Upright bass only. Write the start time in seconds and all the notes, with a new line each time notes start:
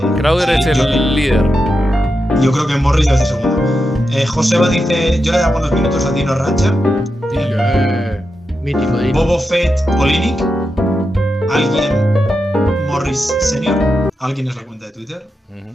Already playing: G2
0.15 C2
0.39 muted upright bass stroke
0.52 A#1
0.90 G1
1.28 F1
1.66 G1
2.04 A1
2.43 A#1
2.81 C2
3.19 G2
3.43 muted upright bass stroke
3.57 C3
3.95 A#2
4.33 A2
4.70 F2
5.08 D2
5.45 A#1
5.84 D#2
5.95 C#2
6.08 A#1
6.20 F2
6.58 G2
6.97 A#2
7.35 G#2
7.73 G2
8.12 F2
8.49 D#2
8.87 A#1
9.00 G#1
9.13 F1
9.25 D#2
9.63 C#2
10.01 D#2
10.39 E2
10.77 F#2
11.14 G2
11.53 A#2
11.78 muted upright bass stroke
11.90 G#2
12.29 G2
12.66 F2
13.04 D#2
13.42 D2
13.80 C2